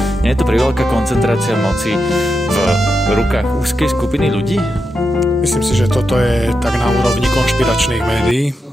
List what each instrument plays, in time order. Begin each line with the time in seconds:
Already playing: upright bass G1
0.00 upright piano G3 G4 G5
0.19 upright bass C2
0.38 upright piano B3 B4 B5
0.58 trumpet A4
0.77 upright piano C4 C5 C6, trumpet G4
1.14 upright bass A1, upright piano G3 G4 G5, trumpet G4
1.34 trumpet B4
1.53 upright piano E4 E5 E6, trumpet C5
1.71 upright bass D2
1.91 upright piano F3 F4 F5
2.09 upright piano F3 F4 F5, trumpet C5
2.48 upright piano A3 A4 A5, trumpet D5
2.67 upright bass G1, trumpet F5
2.86 upright piano D4 D5 D6
3.06 upright piano G3 G4 G5
3.23 upright bass C2
3.43 upright piano B3 B4 B5
3.81 upright piano C4 C5 C6
4.18 upright bass A1, upright piano G3 G4 G5
4.57 upright piano E4 E5 E6
4.76 upright bass D2
4.95 upright piano F3 F4 F5
5.14 upright piano F3 F4 F5
5.52 upright piano A3 A4 A5
5.70 upright bass G1
5.91 upright piano D4 D5 D6
6.09 upright bass B1, upright piano G3 G4 G5
6.28 upright bass C2
6.47 upright piano B3 B4 B5
6.65 trumpet G4
6.85 upright piano G3 G4 G5, trumpet G4
7.04 trumpet D5
7.23 upright bass A1, upright piano C4 C5 C6, trumpet C5
7.42 upright piano G4 G5 G6
7.61 upright piano E4 E5 E6, trumpet B4
7.80 upright bass D2
7.92 trumpet B4
8.00 upright piano F4 F5 F6, trumpet A4
8.19 upright piano F3 F4 F5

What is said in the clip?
Nie je to priveľká koncentrácia moci v rukách úzkej skupiny ľudí? Myslím si, že toto je tak na úrovni konšpiračných médií.